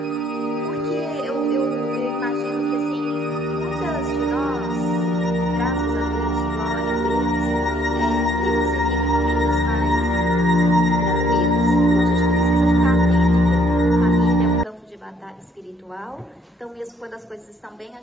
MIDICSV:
0, 0, Header, 1, 3, 480
1, 0, Start_track
1, 0, Tempo, 500000
1, 14049, End_track
2, 0, Start_track
2, 0, Title_t, "Synth texture"
2, 0, Program_c, 0, 99
2, 0, Note_on_c, 0, 87, 73
2, 2896, Note_on_c, 0, 82, 82
2, 2920, Note_off_c, 0, 87, 0
2, 14049, Note_off_c, 0, 82, 0
2, 14049, End_track
3, 0, Start_track
3, 0, Title_t, "Ambient pad"
3, 0, Program_c, 1, 92
3, 0, Note_on_c, 1, 51, 72
3, 0, Note_on_c, 1, 58, 80
3, 0, Note_on_c, 1, 62, 67
3, 0, Note_on_c, 1, 67, 76
3, 0, Note_on_c, 1, 70, 69
3, 2882, Note_on_c, 1, 38, 74
3, 2897, Note_off_c, 1, 51, 0
3, 3200, Note_on_c, 1, 53, 66
3, 14049, Note_off_c, 1, 38, 0
3, 14049, Note_off_c, 1, 53, 0
3, 14049, Note_off_c, 1, 58, 0
3, 14049, Note_off_c, 1, 62, 0
3, 14049, Note_off_c, 1, 67, 0
3, 14049, Note_off_c, 1, 70, 0
3, 14049, End_track
0, 0, End_of_file